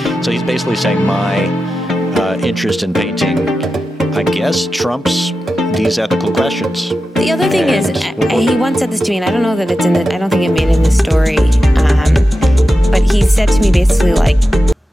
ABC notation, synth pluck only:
X:1
M:4/4
L:1/8
Q:"Swing 16ths" 1/4=114
K:Fmix
V:1 name="Synth pluck"
[F,CEA]2 z [F,CEA] z [F,CEA] z [F,CEA] | [F,B,DA]2 z [F,B,DA] [E,CDG] [E,CDG] z [E,CDG] | [F,CEA]2 z [F,CEA] z [F,CEA] z [F,CEA] | [F,B,DA]2 z [F,B,DA] [E,CDG] [E,CDG] z [E,CDG] |
[F,CEA]2 z [F,CEA] z [F,CEA] z [F,CEA] | [F,B,DA]2 z [F,B,DA] [E,CDG] [E,CDG] z [E,CDG] | [F,CEA]2 z [F,CEA] z [F,CEA] z [F,CEA] |]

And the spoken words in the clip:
So he's basically saying my uh, interest in painting, I guess, trumps these ethical questions. The other thing is, And uh, what- what- he once said this to me, and I don't know that it's in the. I don't think it made it in the story. Um, but he said to me basically like,